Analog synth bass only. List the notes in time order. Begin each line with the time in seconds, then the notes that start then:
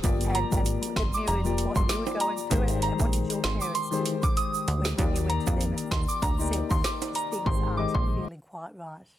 0.04 G1
0.52 G#1
0.96 G1
1.28 F1
1.76 G1
2.51 G#1
3.00 A#1
3.44 G#1
4.68 D2
4.99 D#2
5.47 F2
5.91 D#2
6.22 D2
6.71 D#2
7.46 G#1
7.95 A#1